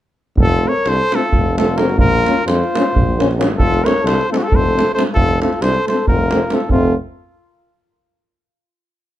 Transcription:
0.36 0.63 F1 medium
0.36 davul low medium
0.42 0.70 F4 medium
0.42 0.70 A4 medium
0.49 davul high soft
0.63 0.72 A3 soft
0.63 0.73 C4 soft
0.68 0.89 A#4 medium
0.68 0.90 C#5 medium
0.76 davul high soft
0.85 1.00 C2 medium
0.85 1.17 A4 medium
0.85 1.17 C5 loud
0.85 davul high medium
1.12 1.22 A3 soft
1.12 1.22 C4 soft
1.12 1.59 F4 medium
1.12 1.57 A4 medium
1.12 davul high medium
1.33 1.98 F1 medium
1.33 davul low medium
1.57 1.65 A3 medium
1.57 1.66 C4 medium
1.57 1.82 F4 medium
1.57 1.79 A4 medium
1.57 davul high medium
1.68 davul high soft
1.75 1.84 A3 medium
1.75 1.97 A#4 medium
1.75 davul high medium
1.80 1.88 C4 medium
1.80 1.97 F#4 medium
1.89 davul high soft
1.96 2.23 A#1 medium
1.96 2.42 F4 medium
1.96 2.43 A#4 medium
1.96 davul low medium
2.12 davul high soft
2.26 2.34 A#3 medium
2.26 2.35 C#4 medium
2.26 davul high medium
2.37 davul high soft
2.44 2.61 F2 medium
2.44 3.33 F4 medium
2.44 3.34 C5 medium
2.44 davul high medium
2.64 davul high soft
2.74 2.82 A#3 medium
2.74 2.84 C#4 medium
2.74 davul high medium
2.94 3.58 A#1 medium
2.94 davul low medium
3.18 3.26 A#3 medium
3.18 3.27 C#4 medium
3.18 davul high medium
3.31 davul high soft
3.37 3.45 A#3 medium
3.37 3.46 C#4 medium
3.37 davul high medium
3.50 davul high soft
3.57 3.83 F1 medium
3.57 3.84 F4 medium
3.57 3.87 A4 medium
3.57 davul low medium
3.74 davul high soft
3.83 3.93 A3 medium
3.83 3.93 C4 medium
3.83 4.04 A#4 medium
3.83 4.08 C#5 medium
3.83 davul high medium
3.98 davul high soft
4.02 4.19 C2 medium
4.02 4.29 A4 medium
4.06 4.32 C5 loud
4.06 davul high medium
4.21 davul high soft
4.29 4.39 A3 soft
4.29 4.40 C4 medium
4.29 4.41 D#4 medium
4.29 4.35 F4 medium
4.29 4.39 A4 medium
4.34 4.45 F#4 medium
4.34 davul high medium
4.39 4.50 F4 medium
4.39 4.57 A4 medium
4.48 4.86 F1 medium
4.48 4.93 A4 medium
4.48 davul low medium
4.55 4.94 C5 medium
4.76 4.84 A3 medium
4.76 4.84 C4 medium
4.76 davul high medium
4.89 davul high soft
4.94 5.03 A3 medium
4.94 5.05 C4 medium
4.94 5.03 A4 medium
4.94 5.03 C5 medium
4.99 davul high medium
5.07 davul high soft
5.14 5.40 F1 medium
5.14 5.39 F4 medium
5.14 5.39 A4 medium
5.14 davul low medium
5.28 davul high soft
5.41 5.49 A3 medium
5.41 5.50 C4 soft
5.41 5.63 F4 medium
5.41 5.64 A4 medium
5.41 davul high medium
5.53 davul high soft
5.61 5.76 C2 medium
5.61 5.88 A4 medium
5.61 5.88 C5 medium
5.61 davul high medium
5.74 davul high soft
5.87 5.95 A3 soft
5.87 6.08 A4 medium
5.87 6.07 C5 medium
5.87 davul high medium
5.91 5.98 C4 medium
5.97 davul high soft
6.07 6.42 F1 medium
6.07 6.51 F4 medium
6.07 6.56 A#4 medium
6.07 davul low medium
6.31 6.40 A3 soft
6.31 6.40 C4 medium
6.31 davul high medium
6.50 6.59 A3 medium
6.50 6.59 C4 medium
6.50 6.69 F4 medium
6.50 davul high medium
6.55 6.70 A4 medium
6.60 davul high soft
6.69 6.94 F1 medium
6.69 6.94 A3 medium
6.69 6.95 C4 medium
6.69 6.95 F4 medium
6.69 davul low medium

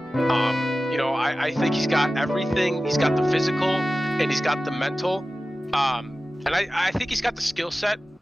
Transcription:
0.00 0.11 E3 medium
0.00 0.14 G3 medium
0.00 0.11 B3 medium
0.00 0.12 D4 medium
0.00 0.13 F#4 medium
0.14 1.53 C3 medium
0.14 1.54 C4 medium
0.14 1.55 D4 medium
0.14 1.04 B4 loud
0.18 1.56 E4 medium
0.18 1.56 B4 medium
1.56 2.92 D3 medium
1.56 2.95 A3 medium
1.56 2.96 C#4 medium
1.60 2.97 E4 medium
1.60 2.28 F#4 medium
1.92 2.12 F#4 medium
2.29 2.49 B4 medium
2.29 2.49 D5 medium
2.50 2.83 B4 medium
2.85 3.04 F#4 soft
2.85 3.18 A4 medium
2.93 6.24 D3 medium
2.93 6.27 A3 medium
2.99 6.30 C#4 medium
2.99 6.33 E4 medium
2.99 5.07 F#4 medium
3.05 6.36 F#4 loud

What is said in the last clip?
Um, you know, I, I think he's got everything. He's got the physical and he's got the mental. Um, and I, I think he's got the skill set.